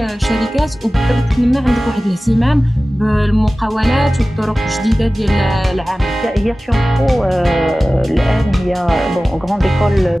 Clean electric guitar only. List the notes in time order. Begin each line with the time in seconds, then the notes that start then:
0.22 C4 D#4 G#4
0.94 A#3 C#4 G#4
1.66 A#3 C#4 G#4
3.83 C4 D#4 G#4
4.56 C4 D#4 G#4
5.28 C4 D#4 G#4
6.00 C4 D#4 G#4
6.72 A#3 C#4 G#4
7.44 A#3 C#4 G#4
8.17 A#3 C#4 G#4
8.89 A#3 C#4 G#4
9.61 C4 D#4 G#4